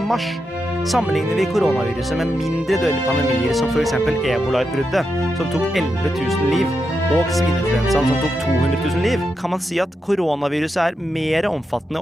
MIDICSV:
0, 0, Header, 1, 6, 480
1, 0, Start_track
1, 0, Key_signature, -1, "major"
1, 0, Tempo, 381437
1, 576, Time_signature, 3, 2, 24, 8
1, 6799, Tempo, 375469
1, 10159, Tempo, 392413
1, 11772, End_track
2, 0, Start_track
2, 0, Title_t, "Violin section"
2, 0, Program_c, 0, 48
2, 0, Note_on_c, 0, 76, 52
2, 335, Note_off_c, 0, 76, 0
2, 563, Note_on_c, 0, 65, 50
2, 1239, Note_off_c, 0, 65, 0
2, 1293, Note_on_c, 0, 67, 56
2, 1514, Note_on_c, 0, 69, 51
2, 1531, Note_off_c, 0, 67, 0
2, 1756, Note_on_c, 0, 65, 48
2, 1758, Note_off_c, 0, 69, 0
2, 1968, Note_on_c, 0, 67, 54
2, 1996, Note_off_c, 0, 65, 0
2, 2440, Note_on_c, 0, 60, 48
2, 2458, Note_off_c, 0, 67, 0
2, 2922, Note_off_c, 0, 60, 0
2, 3399, Note_on_c, 0, 81, 49
2, 3498, Note_off_c, 0, 81, 0
2, 3664, Note_on_c, 0, 81, 47
2, 3758, Note_off_c, 0, 81, 0
2, 3895, Note_on_c, 0, 81, 53
2, 3990, Note_off_c, 0, 81, 0
2, 4142, Note_on_c, 0, 81, 45
2, 4235, Note_off_c, 0, 81, 0
2, 4384, Note_on_c, 0, 77, 45
2, 4476, Note_off_c, 0, 77, 0
2, 4633, Note_on_c, 0, 77, 43
2, 4725, Note_off_c, 0, 77, 0
2, 4847, Note_on_c, 0, 77, 43
2, 4945, Note_off_c, 0, 77, 0
2, 5106, Note_on_c, 0, 77, 40
2, 5201, Note_off_c, 0, 77, 0
2, 5337, Note_on_c, 0, 76, 57
2, 5564, Note_off_c, 0, 76, 0
2, 5576, Note_on_c, 0, 77, 47
2, 5817, Note_on_c, 0, 79, 53
2, 5822, Note_off_c, 0, 77, 0
2, 6060, Note_off_c, 0, 79, 0
2, 6071, Note_on_c, 0, 81, 48
2, 6169, Note_off_c, 0, 81, 0
2, 6317, Note_on_c, 0, 81, 43
2, 6414, Note_off_c, 0, 81, 0
2, 6560, Note_on_c, 0, 81, 43
2, 6656, Note_off_c, 0, 81, 0
2, 6775, Note_on_c, 0, 81, 46
2, 6877, Note_off_c, 0, 81, 0
2, 7047, Note_on_c, 0, 81, 41
2, 7142, Note_off_c, 0, 81, 0
2, 7283, Note_on_c, 0, 81, 45
2, 7379, Note_off_c, 0, 81, 0
2, 7512, Note_on_c, 0, 81, 41
2, 7611, Note_off_c, 0, 81, 0
2, 7749, Note_on_c, 0, 82, 51
2, 7848, Note_off_c, 0, 82, 0
2, 7976, Note_on_c, 0, 82, 48
2, 8077, Note_off_c, 0, 82, 0
2, 8242, Note_on_c, 0, 82, 53
2, 8337, Note_off_c, 0, 82, 0
2, 8469, Note_on_c, 0, 82, 50
2, 8568, Note_off_c, 0, 82, 0
2, 8689, Note_on_c, 0, 82, 58
2, 8791, Note_off_c, 0, 82, 0
2, 8959, Note_on_c, 0, 82, 52
2, 9055, Note_off_c, 0, 82, 0
2, 9178, Note_on_c, 0, 81, 54
2, 9278, Note_off_c, 0, 81, 0
2, 9432, Note_on_c, 0, 81, 53
2, 9529, Note_off_c, 0, 81, 0
2, 9673, Note_on_c, 0, 82, 55
2, 9770, Note_off_c, 0, 82, 0
2, 9891, Note_on_c, 0, 82, 57
2, 9993, Note_off_c, 0, 82, 0
2, 10128, Note_on_c, 0, 82, 50
2, 10228, Note_off_c, 0, 82, 0
2, 10377, Note_on_c, 0, 82, 49
2, 10475, Note_off_c, 0, 82, 0
2, 10625, Note_on_c, 0, 81, 48
2, 10722, Note_off_c, 0, 81, 0
2, 10847, Note_on_c, 0, 81, 44
2, 10945, Note_off_c, 0, 81, 0
2, 11069, Note_on_c, 0, 81, 52
2, 11166, Note_off_c, 0, 81, 0
2, 11324, Note_on_c, 0, 81, 43
2, 11421, Note_off_c, 0, 81, 0
2, 11578, Note_on_c, 0, 81, 50
2, 11675, Note_off_c, 0, 81, 0
2, 11772, End_track
3, 0, Start_track
3, 0, Title_t, "Violin section"
3, 0, Program_c, 1, 48
3, 72, Note_on_c, 1, 60, 40
3, 561, Note_off_c, 1, 60, 0
3, 579, Note_on_c, 1, 72, 40
3, 1025, Note_off_c, 1, 72, 0
3, 1054, Note_on_c, 1, 74, 44
3, 1515, Note_on_c, 1, 72, 44
3, 1521, Note_off_c, 1, 74, 0
3, 2447, Note_off_c, 1, 72, 0
3, 2460, Note_on_c, 1, 74, 46
3, 2941, Note_on_c, 1, 72, 49
3, 2942, Note_off_c, 1, 74, 0
3, 3409, Note_off_c, 1, 72, 0
3, 3410, Note_on_c, 1, 77, 58
3, 4343, Note_off_c, 1, 77, 0
3, 4361, Note_on_c, 1, 74, 51
3, 4845, Note_off_c, 1, 74, 0
3, 4847, Note_on_c, 1, 72, 47
3, 6067, Note_off_c, 1, 72, 0
3, 6800, Note_on_c, 1, 74, 57
3, 7250, Note_off_c, 1, 74, 0
3, 7288, Note_on_c, 1, 72, 46
3, 7757, Note_on_c, 1, 70, 58
3, 7767, Note_off_c, 1, 72, 0
3, 9194, Note_off_c, 1, 70, 0
3, 9202, Note_on_c, 1, 72, 67
3, 9658, Note_on_c, 1, 74, 68
3, 9668, Note_off_c, 1, 72, 0
3, 10150, Note_off_c, 1, 74, 0
3, 10152, Note_on_c, 1, 76, 69
3, 10620, Note_on_c, 1, 69, 57
3, 10628, Note_off_c, 1, 76, 0
3, 11772, Note_off_c, 1, 69, 0
3, 11772, End_track
4, 0, Start_track
4, 0, Title_t, "Viola section"
4, 0, Program_c, 2, 48
4, 85, Note_on_c, 2, 64, 49
4, 544, Note_off_c, 2, 64, 0
4, 568, Note_on_c, 2, 65, 55
4, 1277, Note_off_c, 2, 65, 0
4, 1296, Note_on_c, 2, 67, 59
4, 1528, Note_off_c, 2, 67, 0
4, 1540, Note_on_c, 2, 69, 59
4, 1762, Note_on_c, 2, 65, 51
4, 1766, Note_off_c, 2, 69, 0
4, 1857, Note_off_c, 2, 65, 0
4, 1991, Note_on_c, 2, 67, 59
4, 2460, Note_off_c, 2, 67, 0
4, 2461, Note_on_c, 2, 60, 51
4, 2933, Note_off_c, 2, 60, 0
4, 3414, Note_on_c, 2, 72, 79
4, 4313, Note_off_c, 2, 72, 0
4, 4356, Note_on_c, 2, 70, 68
4, 4843, Note_off_c, 2, 70, 0
4, 4844, Note_on_c, 2, 69, 68
4, 5328, Note_on_c, 2, 67, 57
4, 5335, Note_off_c, 2, 69, 0
4, 5819, Note_off_c, 2, 67, 0
4, 5821, Note_on_c, 2, 64, 60
4, 6310, Note_on_c, 2, 65, 66
4, 6312, Note_off_c, 2, 64, 0
4, 7026, Note_off_c, 2, 65, 0
4, 7034, Note_on_c, 2, 67, 64
4, 7270, Note_on_c, 2, 69, 69
4, 7274, Note_off_c, 2, 67, 0
4, 7368, Note_off_c, 2, 69, 0
4, 7507, Note_on_c, 2, 65, 64
4, 7749, Note_on_c, 2, 67, 78
4, 7752, Note_off_c, 2, 65, 0
4, 8226, Note_off_c, 2, 67, 0
4, 8234, Note_on_c, 2, 60, 72
4, 8708, Note_on_c, 2, 64, 85
4, 8716, Note_off_c, 2, 60, 0
4, 9181, Note_off_c, 2, 64, 0
4, 9181, Note_on_c, 2, 65, 82
4, 9660, Note_on_c, 2, 69, 91
4, 9668, Note_off_c, 2, 65, 0
4, 9759, Note_off_c, 2, 69, 0
4, 9904, Note_on_c, 2, 67, 84
4, 10138, Note_on_c, 2, 60, 75
4, 10147, Note_off_c, 2, 67, 0
4, 10494, Note_off_c, 2, 60, 0
4, 10516, Note_on_c, 2, 64, 60
4, 10601, Note_off_c, 2, 64, 0
4, 10616, Note_on_c, 2, 64, 73
4, 11095, Note_off_c, 2, 64, 0
4, 11110, Note_on_c, 2, 65, 60
4, 11595, Note_off_c, 2, 65, 0
4, 11772, End_track
5, 0, Start_track
5, 0, Title_t, "Cello section"
5, 0, Program_c, 3, 48
5, 79, Note_on_c, 3, 52, 45
5, 541, Note_off_c, 3, 52, 0
5, 576, Note_on_c, 3, 53, 46
5, 1281, Note_off_c, 3, 53, 0
5, 1299, Note_on_c, 3, 55, 47
5, 1527, Note_on_c, 3, 57, 53
5, 1534, Note_off_c, 3, 55, 0
5, 1764, Note_off_c, 3, 57, 0
5, 1771, Note_on_c, 3, 53, 46
5, 2003, Note_off_c, 3, 53, 0
5, 2009, Note_on_c, 3, 55, 50
5, 2469, Note_off_c, 3, 55, 0
5, 2488, Note_on_c, 3, 48, 46
5, 2947, Note_off_c, 3, 48, 0
5, 3429, Note_on_c, 3, 60, 60
5, 4321, Note_off_c, 3, 60, 0
5, 4372, Note_on_c, 3, 58, 64
5, 4838, Note_on_c, 3, 57, 61
5, 4841, Note_off_c, 3, 58, 0
5, 5332, Note_off_c, 3, 57, 0
5, 5333, Note_on_c, 3, 55, 47
5, 5811, Note_on_c, 3, 52, 50
5, 5812, Note_off_c, 3, 55, 0
5, 6297, Note_off_c, 3, 52, 0
5, 6302, Note_on_c, 3, 53, 51
5, 7022, Note_off_c, 3, 53, 0
5, 7031, Note_on_c, 3, 55, 58
5, 7261, Note_on_c, 3, 57, 60
5, 7277, Note_off_c, 3, 55, 0
5, 7361, Note_off_c, 3, 57, 0
5, 7510, Note_on_c, 3, 53, 54
5, 7747, Note_on_c, 3, 55, 57
5, 7753, Note_off_c, 3, 53, 0
5, 8225, Note_off_c, 3, 55, 0
5, 8231, Note_on_c, 3, 48, 65
5, 8705, Note_off_c, 3, 48, 0
5, 8709, Note_on_c, 3, 52, 69
5, 9190, Note_on_c, 3, 53, 67
5, 9192, Note_off_c, 3, 52, 0
5, 9662, Note_off_c, 3, 53, 0
5, 9674, Note_on_c, 3, 57, 82
5, 9911, Note_off_c, 3, 57, 0
5, 9915, Note_on_c, 3, 55, 75
5, 10158, Note_off_c, 3, 55, 0
5, 10158, Note_on_c, 3, 48, 57
5, 10256, Note_off_c, 3, 48, 0
5, 10504, Note_on_c, 3, 52, 54
5, 10616, Note_off_c, 3, 52, 0
5, 10630, Note_on_c, 3, 52, 61
5, 11103, Note_off_c, 3, 52, 0
5, 11108, Note_on_c, 3, 53, 50
5, 11594, Note_off_c, 3, 53, 0
5, 11772, End_track
6, 0, Start_track
6, 0, Title_t, "Double bass section"
6, 0, Program_c, 4, 48
6, 566, Note_on_c, 4, 41, 49
6, 1240, Note_off_c, 4, 41, 0
6, 1288, Note_on_c, 4, 43, 43
6, 1524, Note_off_c, 4, 43, 0
6, 1524, Note_on_c, 4, 45, 51
6, 1760, Note_on_c, 4, 41, 49
6, 1763, Note_off_c, 4, 45, 0
6, 1855, Note_off_c, 4, 41, 0
6, 1998, Note_on_c, 4, 43, 55
6, 2462, Note_on_c, 4, 36, 42
6, 2464, Note_off_c, 4, 43, 0
6, 2933, Note_off_c, 4, 36, 0
6, 3415, Note_on_c, 4, 41, 55
6, 3511, Note_off_c, 4, 41, 0
6, 3661, Note_on_c, 4, 41, 53
6, 3755, Note_off_c, 4, 41, 0
6, 3900, Note_on_c, 4, 41, 47
6, 3993, Note_off_c, 4, 41, 0
6, 4133, Note_on_c, 4, 41, 45
6, 4228, Note_off_c, 4, 41, 0
6, 4365, Note_on_c, 4, 34, 56
6, 4461, Note_off_c, 4, 34, 0
6, 4603, Note_on_c, 4, 34, 46
6, 4701, Note_off_c, 4, 34, 0
6, 4846, Note_on_c, 4, 36, 54
6, 4944, Note_off_c, 4, 36, 0
6, 5095, Note_on_c, 4, 36, 45
6, 5192, Note_off_c, 4, 36, 0
6, 5337, Note_on_c, 4, 36, 43
6, 5434, Note_off_c, 4, 36, 0
6, 5573, Note_on_c, 4, 36, 39
6, 5672, Note_off_c, 4, 36, 0
6, 5816, Note_on_c, 4, 36, 43
6, 5915, Note_off_c, 4, 36, 0
6, 6065, Note_on_c, 4, 36, 41
6, 6164, Note_off_c, 4, 36, 0
6, 6303, Note_on_c, 4, 41, 50
6, 6737, Note_off_c, 4, 41, 0
6, 6789, Note_on_c, 4, 41, 48
6, 7221, Note_off_c, 4, 41, 0
6, 7276, Note_on_c, 4, 41, 60
6, 7704, Note_off_c, 4, 41, 0
6, 7759, Note_on_c, 4, 41, 55
6, 8185, Note_off_c, 4, 41, 0
6, 8234, Note_on_c, 4, 41, 59
6, 8660, Note_off_c, 4, 41, 0
6, 8707, Note_on_c, 4, 41, 64
6, 9135, Note_off_c, 4, 41, 0
6, 9180, Note_on_c, 4, 41, 67
6, 9610, Note_off_c, 4, 41, 0
6, 9664, Note_on_c, 4, 34, 64
6, 10095, Note_off_c, 4, 34, 0
6, 10143, Note_on_c, 4, 36, 66
6, 10567, Note_off_c, 4, 36, 0
6, 10615, Note_on_c, 4, 41, 62
6, 11047, Note_off_c, 4, 41, 0
6, 11089, Note_on_c, 4, 41, 48
6, 11527, Note_off_c, 4, 41, 0
6, 11592, Note_on_c, 4, 41, 55
6, 11772, Note_off_c, 4, 41, 0
6, 11772, End_track
0, 0, End_of_file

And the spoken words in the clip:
mars. Sammenligner vi koronaviruset med mindre dødelige pandemier som f.eks. ebolautbruddet, som tok 11 000 liv, og svineinfluensaen som tok 200 000 liv, kan man si at koronaviruset er mer omfattende